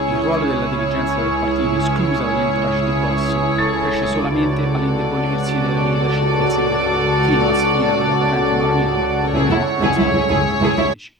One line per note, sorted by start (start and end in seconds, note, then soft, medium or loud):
0.00 4.19 C#2 medium
0.00 4.20 C#2 medium
0.00 4.20 E4 medium
0.00 1.32 G#4 soft
0.00 4.19 G#4 medium
0.00 4.19 C#5 medium
0.00 4.20 C#5 medium
0.00 1.33 G#5 soft
0.00 3.87 E6 soft
0.00 3.87 F6 soft
3.58 5.46 A4 soft
3.58 5.46 A6 soft
4.23 9.30 C#2 soft
4.23 9.30 C#2 medium
4.23 9.30 C#2 soft
4.23 9.30 F#4 soft
4.23 9.30 A4 soft
4.23 9.34 A4 soft
4.23 9.34 D5 soft
4.23 9.30 D5 medium
4.23 9.34 F#5 medium
9.33 9.40 C#2 medium
9.33 10.94 C#2 medium
9.33 9.40 E4 medium
9.33 10.94 G#4 medium
9.33 9.41 G#4 medium
9.33 10.94 C#5 medium
9.33 10.94 E5 medium
9.49 9.56 C#2 soft
9.49 9.56 E4 soft
9.81 9.88 C#2 medium
9.81 9.88 E4 medium
9.81 9.89 G#4 medium
9.97 10.03 C#2 soft
9.97 10.04 C#2 soft
9.97 10.04 E4 soft
9.97 10.06 E4 soft
10.12 10.19 C#2 soft
10.12 10.22 C#4 soft
10.12 10.20 E4 soft
10.28 10.35 C#2 medium
10.28 10.36 C#2 medium
10.28 10.36 E4 medium
10.28 10.36 G#4 medium
10.28 10.94 G#5 soft
10.61 10.67 C#2 medium
10.61 10.68 C#2 medium
10.61 10.68 E4 medium
10.61 10.69 G#4 medium
10.78 10.84 C#2 soft
10.78 10.84 E4 medium
10.78 10.84 E4 soft